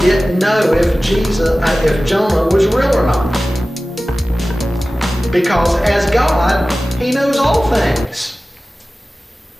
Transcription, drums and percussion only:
0.20 closed hi-hat medium
0.41 closed hi-hat medium
0.62 open hi-hat medium
0.73 cross-stick medium
0.83 kick loud
0.83 closed hi-hat medium
1.04 snare medium
1.04 closed hi-hat medium
1.15 cross-stick medium
1.25 closed hi-hat medium
1.46 kick medium
1.46 closed hi-hat medium
1.67 snare loud
1.67 clap medium
1.67 closed hi-hat medium
1.88 closed hi-hat medium
2.09 closed hi-hat medium
2.30 kick loud
2.30 cross-stick soft
2.30 open hi-hat medium
2.51 kick loud
2.51 closed hi-hat medium
2.72 closed hi-hat soft
2.83 cross-stick medium
2.93 closed hi-hat medium
3.14 closed hi-hat soft
3.35 snare loud
3.35 clap medium
3.35 closed hi-hat medium
3.56 closed hi-hat soft
3.77 closed hi-hat medium
3.97 open hi-hat medium
4.08 cross-stick medium
4.19 kick loud
4.19 closed hi-hat medium
4.40 snare medium
4.40 closed hi-hat medium
4.50 cross-stick medium
4.61 closed hi-hat medium
4.81 kick medium
4.81 closed hi-hat medium
5.02 snare loud
5.02 clap medium
5.02 closed hi-hat medium
5.23 closed hi-hat medium
5.44 closed hi-hat medium
5.65 kick loud
5.65 cross-stick medium
5.65 open hi-hat medium
5.86 kick loud
5.86 closed hi-hat medium
6.07 closed hi-hat medium
6.18 cross-stick medium
6.28 closed hi-hat medium
6.49 closed hi-hat medium
6.70 snare loud
6.70 clap medium
6.70 closed hi-hat medium
6.91 closed hi-hat medium
7.12 closed hi-hat medium
7.33 open hi-hat medium
7.44 cross-stick medium
7.54 kick loud
7.54 closed hi-hat medium
7.75 snare medium
7.75 closed hi-hat medium
7.86 cross-stick medium
7.96 closed hi-hat medium

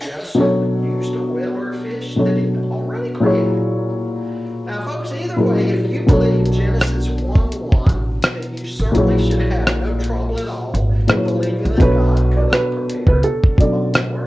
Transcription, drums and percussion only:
6.09 kick medium
6.09 closed hi-hat medium
6.45 closed hi-hat medium
6.81 cross-stick medium
6.81 closed hi-hat medium
7.18 closed hi-hat medium
7.35 kick medium
7.52 closed hi-hat medium
7.72 kick medium
7.87 kick medium
7.87 closed hi-hat medium
8.22 cross-stick loud
8.22 closed hi-hat medium
8.42 closed hi-hat soft
8.57 closed hi-hat medium
8.79 closed hi-hat soft
8.95 closed hi-hat medium
9.31 closed hi-hat medium
9.67 cross-stick loud
9.67 closed hi-hat medium
10.04 closed hi-hat medium
10.38 closed hi-hat medium
10.75 closed hi-hat medium
11.08 cross-stick loud
11.08 closed hi-hat medium
11.28 closed hi-hat soft
11.43 closed hi-hat medium
11.65 closed hi-hat soft
11.80 kick loud
11.80 closed hi-hat medium
12.17 closed hi-hat medium
12.53 cross-stick medium
12.53 closed hi-hat medium
12.90 closed hi-hat medium
13.07 kick medium
13.23 closed hi-hat medium
13.44 kick medium
13.58 kick medium
13.58 closed hi-hat medium
13.94 cross-stick loud
13.94 closed hi-hat medium

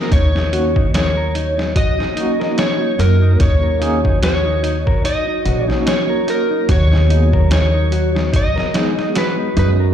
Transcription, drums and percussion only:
0.12 kick loud
0.12 closed hi-hat medium
0.36 snare soft
0.53 closed hi-hat medium
0.76 kick loud
0.94 snare loud
0.94 closed hi-hat medium
1.35 closed hi-hat medium
1.59 snare medium
1.76 kick loud
1.76 closed hi-hat medium
2.00 snare soft
2.17 closed hi-hat medium
2.41 snare soft
2.58 snare loud
2.58 closed hi-hat medium
3.00 closed hi-hat medium
3.40 kick loud
3.40 closed hi-hat medium
3.82 closed hi-hat medium
4.05 kick medium
4.23 snare loud
4.23 closed hi-hat medium
4.64 closed hi-hat medium
4.87 kick medium
5.05 closed hi-hat medium
5.46 closed hi-hat medium
5.70 snare soft
5.87 snare loud
5.87 closed hi-hat medium
6.28 closed hi-hat medium
6.69 kick loud
6.69 closed hi-hat medium
6.93 snare soft
7.10 closed hi-hat medium
7.33 kick medium
7.51 snare loud
7.51 closed hi-hat medium
7.92 closed hi-hat medium
8.16 snare medium
8.33 kick loud
8.33 closed hi-hat medium
8.58 snare soft
8.74 snare loud
8.74 closed hi-hat medium
8.99 snare soft
9.15 snare loud
9.15 closed hi-hat medium
9.57 closed hi-hat medium

